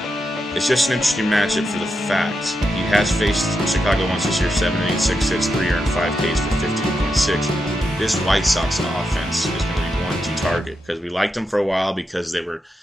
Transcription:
<<
  \new Staff \with { instrumentName = "Lead electric guitar" } { \time 4/4 \key a \lydian \tempo 4 = 185 <d' d''>4 <d' d''>4 <cis' cis''>4 <b b'>4 | <a a'>8 <a a'>8 <gis gis'>8 <gis gis'>4. <d' d''>4 | <e' e''>4 <e' e''>4 <dis' dis''>4 <cis' cis''>4 | <e' e''>4 <e' e''>8 <dis' dis''>4. <cis' cis''>8 <e' e''>8~ |
<e' e''>4 <e' e''>4 <fis' fis''>2~ | <fis' fis''>2. r4 | r1 | r1 |
r1 | }
  \new Staff \with { instrumentName = "Distorted electric guitar" } { \time 4/4 \key a \lydian r1 | r1 | <a, e a cis' e'>2 <a, e a cis' e'>2 | <a, e a cis' e'>2 <a, e a cis' e'>2 |
<d a d' fis'>2 <d a d' fis'>2 | <d a d' fis'>2 <d a d' fis'>2 | r1 | r1 |
r1 | }
  \new Staff \with { instrumentName = "Distorted electric guitar" } { \clef bass \time 4/4 \key a \lydian <d a d'>4 <d a d'>8 <d a d'>8 <d a d'>4 <d a d'>8 <d a d'>8 | <d a d'>4 <d a d'>8 <d a d'>8 <d a d'>4 <d a d'>8 <d a d'>8 | <a, e a>4 <a, e a>8 <a, e a>8 <a, e a>4 <a, e a>8 <a, e a>8 | <a, e a>4 <a, e a>8 <a, e a>8 <a, e a>4 <a, e a>8 <a, e a>8 |
<d a d'>4 <d a d'>8 <d a d'>8 <d a d'>4 <d a d'>8 <d a d'>8 | <d a d'>4 <d a d'>8 <d a d'>8 <d a d'>4 <d a d'>8 <d a d'>8 | <a, e a>8 <a, e a>8 <a, e a>8 <a, e a>8 <a, e a>8 <a, e a>8 <a, e a>8 <a, e a>8 | <a, e a>8 <a, e a>8 <a, e a>8 <a, e a>8 <a, e a>8 <a, e a>8 <a, e a>8 <a, e a>8 |
<e, b, e>8 r2. r8 | }
  \new Staff \with { instrumentName = "Distorted electric guitar" } { \clef bass \time 4/4 \key a \lydian r1 | r1 | <a, e a>4 <a, e a>8 <a, e a>8 <a, e a>4 <a, e a>8 <a, e a>8 | <a, e a>4 <a, e a>8 <a, e a>8 <a, e a>4 <a, e a>8 <a, e a>8 |
<d a d'>4 <d a d'>8 <d a d'>8 <d a d'>4 <d a d'>8 <d a d'>8 | <d a d'>4 <d a d'>8 <d a d'>8 <d a d'>4 <d a d'>8 <d a d'>8 | <a, e a>8 <a, e a>8 <a, e a>8 <a, e a>8 <a, e a>8 <a, e a>8 <a, e a>8 <a, e a>8 | <a, e a>8 <a, e a>8 <a, e a>8 <a, e a>8 <a, e a>8 <a, e a>8 <a, e a>8 <a, e a>8 |
<e, b, e>8 r2. r8 | }
  \new Staff \with { instrumentName = "Picked electric bass" } { \clef bass \time 4/4 \key a \lydian r1 | r1 | a,,8 a,,8 fis,,8 a,,8 a,,8 a,,8 a,,8 a,,8 | a,,8 e,8 a,,8 a,,8 a,,8 a,,8 a,,8 fis,,8 |
d,8 d,8 b,,8 d,8 d,8 d,8 d,8 d,8 | d,8 a,8 d,8 d,8 d,8 d,8 d,8 b,,8 | a,,8 fis,,8 fis,,8 a,,8 a,,8 fis,,8 e,8 a,,8 | a,,8 e,8 a,,8 a,,8 a,,8 e,,8 fis,,8 dis,8 |
e,,8 r2. r8 | }
  \new DrumStaff \with { instrumentName = "Drums" } \drummode { \time 4/4 r4 r4 r4 r4 | r4 r4 r4 r4 | <cymc bd>4 <cymc sn>8 bd8 <cymc bd>4 <cymc sn>8 bd8 | <cymc bd>4 <cymc sn>8 bd8 <cymc bd>4 <cymc sn>8 bd8 |
<cymc bd>4 <cymc sn>8 bd8 <cymc bd>4 <cymc sn>8 bd8 | <cymc bd>4 <cymc sn>8 bd8 <cymc bd>4 <cymc sn>8 sn8 | <hho bd>4 <hho sn>8 bd8 <hho bd>8 bd8 <hho sn>4 | <hho bd>4 <hho sn>8 bd8 <hho bd>8 bd8 <hho sn>4 |
<cymc sn tomfh>4 r4 r4 r4 | }
>>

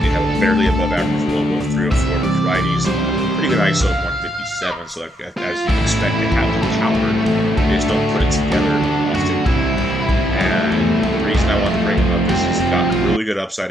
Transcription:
<<
  \new Staff \with { instrumentName = "Lead electric guitar" } { \time 6/8 \key a \minor \tempo 4. = 64 a'4. r4. | e''8 d''4 c''4 e''8 | f''4. r4 <f' f''>8 | <e' e''>4. <a a'>4. |
<a a'>4 r8 <d' d''>4 <fis' fis''>8 | <e' e''>4. <a a'>4. | <a a'>4 r8 <c' c''>4 <f' f''>8 | }
  \new Staff \with { instrumentName = "Clean electric guitar" } { \time 6/8 \key a \minor d8 a8 a8 fis'8 d'8 a8 | c8 e8 g8 e'8 c'8 g8 | r2. | r2. |
r2. | r2. | r2. | }
  \new Staff \with { instrumentName = "Distorted electric guitar" } { \time 6/8 \key a \minor <d a d'>8 <d a>8 <d a>8 <d a d'>4 <d a>8 | <c e g>8 <c e>8 <c e>8 <c e g>4 <c e>8 | r2. | <a, e a c' e'>8 <a c' e'>8 <e a c' e'>8 <a c' e'>8 <e a c' e'>8 <a c' e'>8 |
<d a d' fis'>8 <a d' fis'>8 <d a d' fis'>8 <a d' fis'>8 <d a d' fis'>8 <a d' fis'>8 | <c e g c' e'>8 <g c' e'>8 <e g c' e'>8 <g c' e'>8 <e g c' e'>8 <g c' e'>8 | <f a c' f'>8 <a c' f'>8 <f a c' f'>8 <a c' f'>8 <f a c' f'>8 <a c' f'>8 | }
  \new Staff \with { instrumentName = "Overdriven electric guitar" } { \time 6/8 \key a \minor r2. | <c g c'>8 <c g>8 <c g>8 <c g c'>4 <c g>8 | r2. | <a, e a c' e'>8 <a c' e'>8 <e a c' e'>8 <a, e a c' e'>8 <e a c' e'>4 |
<d a d' fis'>8 <a d' fis'>8 <d a d' fis'>8 <d a d' fis'>8 <d a d' fis'>4 | <c e g c' e'>8 <g c' e'>8 <e g c' e'>8 <c e g c' e'>8 <e g c' e'>4 | <f a c' f'>8 <a c' f'>8 <f a c' f'>8 <f a c' f'>8 <f a c' f'>4 | }
  \new Staff \with { instrumentName = "Picked electric bass" } { \clef bass \time 6/8 \key a \minor d,8 c,8 d,4 d,8 d,8 | c,8 c8 c,8 c,8 c,8 g,8 | r2. | a,,8 a,,8 a,,4 c,8 a,,8 |
d,8 a,8 d,8 d,8 d,8 fis,8 | c,8 c,8 c,4 e,8 c,8 | f,,8 c,8 f,,8 f,,8 f,,8 b,,8 | }
  \new DrumStaff \with { instrumentName = "Drums" } \drummode { \time 6/8 <hh bd>8 hh8 <hh bd>8 <hh sn>8 hh8 hh8 | <hh bd>8 hh8 hh8 <hh sn>8 hh8 hh8 | <cymc bd>4. r4. | <cymc bd>8 cymr8 <bd cymr>8 <cymr sn>8 cymr8 cymr8 |
<bd cymr>8 cymr8 <bd cymr>8 <cymr sn>8 cymr8 cymr8 | <bd cymr>8 cymr8 <bd cymr>8 <cymr sn>8 cymr8 cymr8 | <bd cymr>8 cymr8 <bd cymr>8 <cymr sn>8 cymr8 cymr8 | }
>>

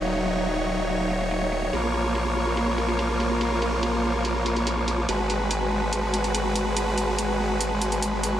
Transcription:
<<
  \new Staff \with { instrumentName = "Supersaw synth" } { \time 4/4 \key bes \phrygian \tempo 4 = 143 << { des''1~ | des''1~ | des''1 | ces''1~ |
ces''1 | } \\ { <ges ees'>1 | <bes f'>1~ | <bes f'>1 | <aes ges'>1~ |
<aes ges'>1 | } >> }
  \new Staff \with { instrumentName = "Wobble bass" } { \clef bass \time 4/4 \key bes \phrygian ees,,1 | bes,,1~ | bes,,1 | aes,,1~ |
aes,,1 | }
  \new DrumStaff \with { instrumentName = "Drums" } \drummode { \time 4/4 hh8 hh8 hh4 hh8 hh16 hh16 hh8 hh8 | hh8 hh8 hh4 hh8 hh16 hh16 hh8 hh8 | hh8 hh8 hh4 hh8 hh16 hh16 hh8 hh8 | hh8 hh8 hh4 hh8 hh16 hh16 hh8 hh8 |
hh8 hh8 hh4 hh8 hh16 hh16 hh8 hh8 | }
>>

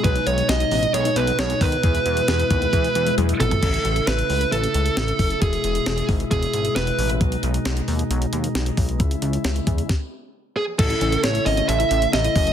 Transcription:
<<
  \new Staff \with { instrumentName = "Lead electric guitar" } { \time 4/4 \key a \lydian \tempo 4 = 134 b'8 cis''8 dis''4 cis''8 b'8 cis''8 b'8~ | b'2. r8 a'8~ | a'4 b'4 a'2 | gis'4. r8 gis'4 b'8. r16 |
r1 | r2. r8 gis'8 | a'4 cis''8 dis''8 e''4 dis''4 | }
  \new Staff \with { instrumentName = "Synth pluck" } { \time 4/4 \key a \lydian gis'16 dis'16 b16 gis16 gis'16 dis'16 b16 gis16 gis'16 dis'16 b16 gis16 gis'16 dis'16 b16 gis16 | gis'16 e'16 b16 gis16 gis'16 e'16 b16 gis16 gis'16 e'16 b16 gis16 gis'16 e'16 b16 gis16 | r1 | r1 |
r1 | r1 | a'16 e'16 cis'16 a16 a'16 e'16 cis'16 a16 a'16 e'16 cis'16 a16 a'16 e'16 cis'16 a16 | }
  \new Staff \with { instrumentName = "Pipe organ" } { \time 4/4 \key a \lydian dis'1 | e'1 | e'1 | e'1 |
dis'1 | e'2 r2 | e'1 | }
  \new Staff \with { instrumentName = "Pipe organ" } { \clef bass \time 4/4 \key a \lydian << { gis1 | gis1 | a1 | gis1~ |
gis1~ | gis2 r2 | a1 | } \\ { b,1~ | b,1 | cis1 | b,1~ |
b,1 | cis2 r2 | cis1 | } >> }
  \new Staff \with { instrumentName = "Analog synth bass" } { \clef bass \time 4/4 \key a \lydian b,,8 b,,8 b,,8 a,,8 b,,8 b,,8 b,,8 dis,8 | e,8 e,8 e,8 dis,8 e,8 e,8 e,8 gis,,8 | a,,8 a,,8 a,,8 cis,8 a,,8 cis,8 a,,8 fis,,8 | e,,8 e,,8 e,,8 gis,,8 e,,8 gis,,8 e,,8 a,,8 |
b,,8 b,,8 b,,8 dis,8 b,,8 dis,8 b,,8 b,,8 | cis,8 cis,8 cis,8 e,8 r2 | a,,8 a,,8 a,,8 gis,,8 a,,8 a,,8 a,,8 fis,,8 | }
  \new DrumStaff \with { instrumentName = "Drums" } \drummode { \time 4/4 <hh bd>16 hh16 hh16 hh16 <hh sn>16 hh16 hho16 hh16 hh16 hh16 hh16 hh16 <hh sn>16 hh16 <hho bd>16 hh16 | <hh bd>16 hh16 hh16 hh16 <hh sn>16 hh16 <hh bd>16 hh16 <hh bd>16 hh16 hh16 hh16 <hh tommh>16 hh16 <hh toml>16 <hh tomfh>16 | <cymc hh bd>16 hh16 hh16 hh16 <hh sn>16 hh16 hho16 hh16 hh16 hh16 hh16 hh16 <hh sn>16 hh16 <hho bd>16 hh16 | <hh bd>16 hh16 hh16 hh16 <hh sn>16 hh16 <hho bd>16 hh16 <hh bd>16 hh16 hh16 hh16 <hh sn>16 hh16 hho16 hh16 |
<hh bd>16 hh16 hh16 hh16 <hh sn>16 hh16 hho16 hh16 hh16 hh16 hh16 hh16 <hh sn>16 hh16 <hho bd>16 hh16 | <hh bd>16 hh16 hh16 hh16 <hh sn>16 hh16 <hh bd>16 hh16 <bd sn>4 r4 | <cymc hh bd>16 hh16 hh16 hh16 <hh sn>16 hh16 hho16 hh16 hh16 hh16 hh16 hh16 <hh sn>16 hh16 <hho bd>16 hh16 | }
>>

